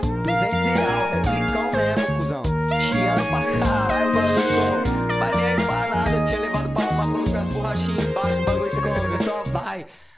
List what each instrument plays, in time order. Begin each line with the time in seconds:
0.03 fretless electric bass A#1, flugelhorn A#4, kick, closed hi-hat
0.27 analog synth lead F5 C7, closed hi-hat
0.51 fretless electric bass F2, analog synth pad C4 F4 A#4 D5, analog synth lead F5 C7, closed hi-hat
0.75 analog synth lead G#5 D#7, snare, closed hi-hat
0.88 fretless electric bass A#1
1.00 analog synth pad A#3 D#4 G#4 C#5, closed hi-hat
1.13 fretless electric bass F2
1.24 fretless electric bass A#1, analog synth pad A#3 D#4 G#4 C#5, flugelhorn G#4, analog synth lead F5 C7, kick, closed hi-hat
1.48 kick, closed hi-hat
1.72 fretless electric bass G#1, analog synth lead C5 G6, closed hi-hat
1.97 analog synth lead C#5 G#6, snare, closed hi-hat
2.08 fretless electric bass D2
2.21 closed hi-hat
2.44 fretless electric bass D#2, flugelhorn A#4, kick, closed hi-hat
2.68 analog synth pad A#3 D#4 G#4 C#5, analog synth lead F5 C7, closed hi-hat
2.92 fretless electric bass A#1, flugelhorn C#5, analog synth lead F5 C7, snare, closed hi-hat
3.17 analog synth lead G#5 D#7, snare, closed hi-hat
3.29 fretless electric bass D#2
3.41 analog synth pad A#3 D#4 G#4 C5, closed hi-hat
3.54 fretless electric bass A#1
3.64 fretless electric bass G#1, flugelhorn C5, kick, closed hi-hat
3.89 analog synth pad A#3 D#4 G#4 C5, analog synth lead D#5 A#6, kick, closed hi-hat
4.13 fretless electric bass F#1, analog synth lead D#5 A#6, snare, closed hi-hat
4.37 analog synth lead F#5 C#7, snare, closed hi-hat
4.50 fretless electric bass F#1
4.61 analog synth pad C4 F4 A#4 D5, closed hi-hat
4.84 fretless electric bass A#1, flugelhorn A#4, kick, closed hi-hat
5.09 analog synth pad C4 F4 A#4 D5, analog synth lead D5 A6, snare, closed hi-hat
5.32 fretless electric bass F2, analog synth lead D5 A6, snare, closed hi-hat
5.57 analog synth lead F5 C7, snare, closed hi-hat
5.70 fretless electric bass A#1
5.82 analog synth pad A#3 D#4 G#4 C#5, closed hi-hat
5.94 fretless electric bass F2
6.05 fretless electric bass D#2, flugelhorn G#4, analog synth lead D#5 A#6, kick, closed hi-hat
6.30 analog synth pad A#3 D#4 G#4 C#5, kick, snare, closed hi-hat
6.54 fretless electric bass C#2, snare, closed hi-hat
6.78 flugelhorn F#4, snare, closed hi-hat
6.90 fretless electric bass D#2
7.02 analog synth pad A#3 D#4 G#4 C#5, flugelhorn D#4, closed hi-hat
7.26 fretless electric bass F2, analog synth pad C5, kick, closed hi-hat
7.51 fretless electric bass C2, analog synth pad G#4, kick, closed hi-hat
7.74 fretless electric bass F2, analog synth pad A#4, closed hi-hat
7.97 fretless electric bass D#2, analog synth pad C5, snare, closed hi-hat
8.23 fretless electric bass F2, closed hi-hat
8.46 fretless electric bass F#2, analog synth pad C#5, kick, closed hi-hat
8.71 fretless electric bass C#2, closed hi-hat
8.95 fretless electric bass F#2, analog synth pad A#4, kick, closed hi-hat
9.20 snare, closed hi-hat
9.45 fretless electric bass C2, closed hi-hat